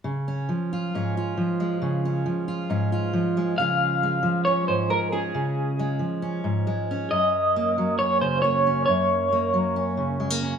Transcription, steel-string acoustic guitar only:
\new Staff \with { instrumentName = "Steel-string acoustic guitar" } { \clef bass \time 4/4 \key des \major \tempo 4 = 136 << { r8 des'4 f'8 des'8 f'4 aes8~ | aes8 des'4 f'8 des'8 f'4 aes8 | <f aes des' f'>4 aes4 des'4 aes8 des'8 | r4 aes4 des'4 aes8 des'8 |
r4 bes4 des'4 bes8 des'8 | r4 bes4 des'4 aes16 bes16 des'8 | } \\ { des4 f4 aes,4 f4 | des4 f4 aes,4 f4 | des4. f4 aes,4. | des4. f4 aes,4. |
ges,4. ges4 des4. | ges,4. ges4 des4. | } >> }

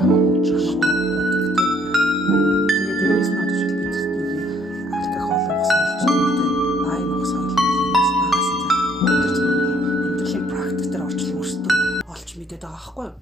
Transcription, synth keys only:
\new Staff \with { instrumentName = "Synth keys" } { \time 4/4 \key b \dorian \tempo 4 = 80 << { r1 | r2 r8 gis''8 fis''16 e''8. | r1 | r1 | } \\ { <fis b d' e' a'>2. <g bes d' f' a'>4 | <fis gis a cis' e' gis'>1 | <fis b cis' d' a'>1 | <fis b cis' d' a'>1 | } >> }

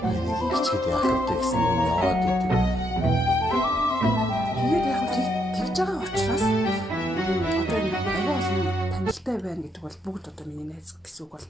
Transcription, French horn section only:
\new Staff \with { instrumentName = "French horn section" } { \time 3/4 \key e \minor \tempo 4 = 119 fis8 a16 b16 d'16 e'8 d'16 c'8 a16 c'16 | ais8 ais8 fis4~ fis16 r8 fis16 | e8 g16 a16 c'16 d'8 c'16 b16 a16 g8 | g4 fis4. r8 |
r2. | r2. | }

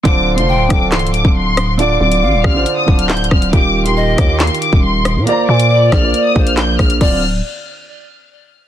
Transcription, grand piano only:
\new Staff \with { instrumentName = "Grand piano" } { \time 4/4 \key d \phrygian \tempo 4 = 138 <d d' f' c''>8 r16 <d d' f' c''>8 r16 <d d' f' a'>4. r4 | <d d' f' d''>4~ <d d' f' d''>16 r8 <d d' f' c''>8 r16 <d d' f' c''>4 r8 | <ees ees' f' g'>8 r16 <ees ees' f' g'>8 r16 <ees ees' f' g'>4. r4 | <bes f' c'' d''>4~ <bes f' c'' d''>16 r8 <bes f' c'' d''>8 r16 <bes f' c'' d''>4 r8 |
<d c' f' d''>8 r2. r8 | }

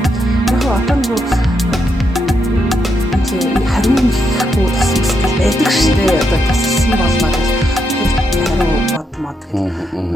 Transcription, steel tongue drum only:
\new Staff \with { instrumentName = "Steel tongue drum" } { \time 4/4 \key aes \major \tempo 4 = 107 bes8. f'16 r8 des'8 des'16 r16 f16 f16 c'16 r16 aes16 f'16 | bes8. f'16 r8 c'8 c'8. f'16 r8 bes16 r16 | bes8. f'16 r8 c'8 c'8. f'16 r8 bes16 r16 | bes8. f'16 r8 des'8 des'8. f'16 r8 bes16 r16 | }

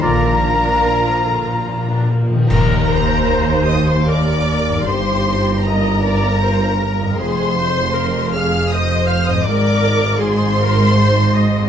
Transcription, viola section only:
\new Staff \with { instrumentName = "Viola section" } { \time 3/4 \key ees \major \tempo 4 = 77 << { f'2~ f'8. r16 | bes'8 c''4. bes'4 | g'4 ees''8 d''8 c''8 bes'8 | aes'8 c''8 bes'8 aes'8 c''4 |
bes'4 aes'8 bes'8 c''8 ees''8 | } \\ { d16 f16 bes16 d'16 bes16 f16 d16 f16 bes16 d'16 bes16 f16 | r2. | r2. | r2. |
r2. | } >> }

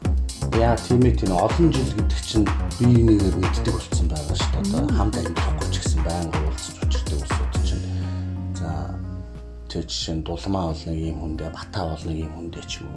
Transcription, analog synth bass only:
\new Staff \with { instrumentName = "Analog synth bass" } { \clef bass \time 4/4 \key fis \major \tempo 4 = 124 fis,16 r8 cis,16 r16 fis,16 fis,16 fis,16 r8 fis,,16 r8 ais,16 cis,16 r16 | fis,16 r8 cis,16 r16 fis,16 fis,16 fis,16 r8 fis,16 cis,16 r16 ais,16 b,,16 r16 | b,,16 r8 fis,,16 r16 b,,16 r16 b,,16 r8 b,16 r8 dis,16 fis,,16 r16 | r2. r8 fis,8~ |
fis,2. r4 | r1 | }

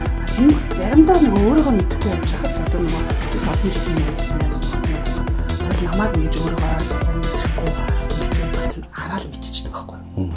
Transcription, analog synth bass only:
\new Staff \with { instrumentName = "Analog synth bass" } { \clef bass \time 4/4 \key e \minor \tempo 4 = 138 r16 e,,16 e,,16 e,,16 r16 e,,16 e,,16 f,,16 r16 e,,16 e,,16 e,,16 r16 e,,16 e,,16 e,,16 | r16 e,16 e,16 e,16 r16 e,,16 e,,16 e,,16 r16 e,,16 e,,16 e,,16 r16 e,,16 e,,16 e,,16 | r16 e,,16 e,,16 e,,16 r16 e,,16 e,,16 f,,16 r16 e,,16 e,,16 e,,16 r16 e,,16 e,,16 e,,16 | r16 e,16 e,16 e,16 r16 e,,16 e,,16 e,,16 r16 d,,16 d,,16 d,,16 r16 b,,16 b,,16 b,,16 |
r16 e,,16 e,,16 e,,16 r16 e,,16 e,,16 f,,16 r16 e,,16 e,,16 e,,16 r16 e,,16 e,,16 e,,16 | }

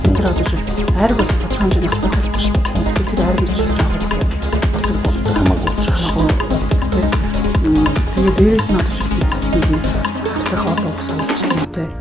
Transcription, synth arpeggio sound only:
\new Staff \with { instrumentName = "Synth arpeggio sound" } { \clef bass \time 4/4 \key gis \major \tempo 4 = 144 gis16 fis16 a'16 dis'16 r16 gis16 gis16 gis16 r8 gis16 dis'16 r16 gis'16 bis16 r16 | gis16 fis16 a'16 dis'16 r16 gis16 gis16 gis16 r8 gis16 dis'16 r16 gis'16 bis16 r16 | gis16 fis16 a'16 dis'16 r16 gis16 gis16 gis16 r8 gis16 a16 r16 gis16 gis'16 r16 | gis16 bis16 a'16 dis'16 r16 gis16 gis16 gis16 r8 gis16 dis'16 r16 gis'16 bis16 r16 |
gis16 bis16 a'16 dis'16 r16 gis16 gis16 gis16 r8 gis16 dis'16 r16 gis'16 bis16 r16 | gis16 bis16 a'16 dis'16 r16 gis16 gis16 gis16 r8 gis16 dis'16 r16 gis'16 bis16 r16 | gis16 bis16 a'16 dis'16 r16 gis16 gis16 gis16 r8 fis16 gis'16 a'16 fis16 bis16 gis16 | }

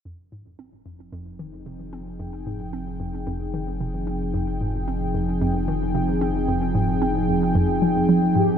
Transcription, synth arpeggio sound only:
\new Staff \with { instrumentName = "Synth arpeggio sound" } { \clef bass \time 4/4 \key f \minor \tempo 4 = 112 f,8 aes,8 c'8 f,8 f,8 ees8 c8 c'8 | f,8 aes,8 c'8 f,8 f,8 ees8 c8 c'8 | f,8 aes,8 c'8 f,8 f,8 ees8 c8 c'8 | f,8 aes,8 c'8 f,8 f,8 f8 f8 aes,8 | }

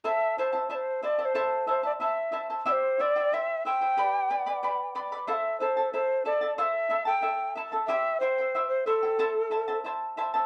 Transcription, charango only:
\new Staff \with { instrumentName = "Charango" } { \time 2/4 \key a \minor \tempo 4 = 92 <e' a' c'' e'' a''>8 <e' c'' e'' a''>16 <e' c'' a''>16 <e' c'' e'' a''>8 <e' c'' e'' a''>16 <e' c'' a''>16 | <e' a' c'' e'' a''>8 <e' c'' e'' a''>16 <e' c'' a''>16 <e' c'' e'' a''>8 <e' c'' e'' a''>16 <e' c'' a''>16 | <e' g' c'' e'' g''>8 <e' c'' e'' g''>16 <e' c'' g''>16 <e' c'' e'' g''>8 <e' c'' e'' g''>16 <e' c'' g''>16 | <g' b' d'' g'' b''>8 <b' d'' g'' b''>16 <b' d'' b''>16 <b' d'' g'' b''>8 <b' d'' g'' b''>16 <b' d'' b''>16 |
<e' a' c'' e'' a''>8 <e' a' e'' a''>16 <e' a' a''>16 <e' a' e'' a''>8 <e' a' e'' a''>16 <e' a' a''>16 | <e' a' c'' e'' a''>8 <e' a' e'' a''>16 <e' a' a''>16 <e' a' e'' a''>8 <e' a' e'' a''>16 <e' a' a''>16 | <e' g' c'' e'' g''>8 <e' c'' e'' g''>16 <e' c'' g''>16 <e' c'' e'' g''>8 <e' c'' e'' g''>16 <e' c'' g''>16 | <e' a' c'' e'' a''>8 <e' c'' e'' a''>16 <e' c'' a''>16 <e' c'' e'' a''>8 <e' c'' e'' a''>16 <e' c'' a''>16 | }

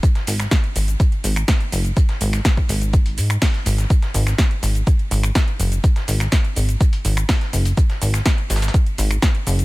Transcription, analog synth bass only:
\new Staff \with { instrumentName = "Analog synth bass" } { \clef bass \time 4/4 \key fis \major \tempo 4 = 124 r8 gis,,8 r8 gis,,8 r8 gis,,8 r8 fis,,8 | r8 gis,,8 r8 gis,,4 gis,8 r8 gis,,8 | r8 gis,,8 r8 gis,,8 r8 gis,,8 r8 fis,,8 | r8 gis,,8 r8 gis,,8 r8 gis,,8 r8 fis,,8 |
r8 gis,,8 r8 gis,,8 r8 gis,,8 r8 fis,,8 | }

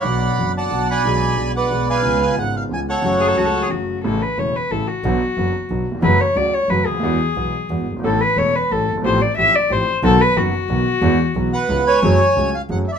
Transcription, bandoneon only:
\new Staff \with { instrumentName = "Bandoneon" } { \time 3/4 \key fis \minor \tempo 4 = 180 << { b''4. a''4 b''8~ | b''4. fis''4 gis''8~ | gis''8 gis''8 fis''8 eis''8 gis''8 fis''8~ | fis''2 r4 |
\key a \major r2. | r2. | r2. | r2. |
r2. | r2. | r2. | r4. fis''4 gis''8~ |
\key fis \minor gis''4. eis''8 fis''8 e''32 d''32 e''16 | } \\ { <d'' fis''>4. <d'' fis''>4 <d'' gis''>8~ | <d'' gis''>4. <b' d''>4 <b' eis''>8~ | <b' eis''>4 r4. <a' cis''>8~ | <a' cis''>2 r4 |
r2. | r2. | r2. | r2. |
r2. | r2. | r2. | r4. b'4 cis''8~ |
cis''4. r4. | } >> }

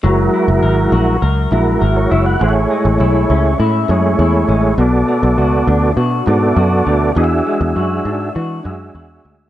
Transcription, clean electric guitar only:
\new Staff \with { instrumentName = "Clean electric guitar" } { \time 4/4 \key fis \minor \tempo 4 = 101 fis8 e'8 ais'8 fis'8 ais'8 e'8 ais'8 e'8 | a,8 gis8 e'8 cis'8 e'8 gis8 e'8 gis8 | b,8 a8 fis'8 d'8 fis'8 a8 fis'8 a8 | e8 gis8 fis'8 d'8 fis'8 gis8 fis'8 gis8 | }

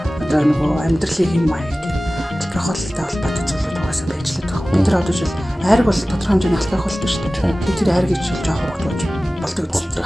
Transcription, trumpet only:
\new Staff \with { instrumentName = "Trumpet" } { \time 4/4 \key ees \mixolydian \tempo 4 = 127 \tuplet 3/2 { des''8 ees''8 des''8~ } des''8. r8. g'16 bes'16 des''16 ees''16 f''8~ | f''4. r8 ees''16 f''16 ees''16 ees''16 f''16 ees''16 ees''8~ | ees''8 r8 \tuplet 3/2 { r4 des''8 g'8 f'8 des''8 g'8 f'8 f'8~ } | f'16 r4 r16 aes'16 bes'16 des''4. bes'16 f'16 |
bes'8 r8 \tuplet 3/2 { g''8 f''8 e''8 ees''8 des''8 bes'8 g'8 f'8 e'8 } | }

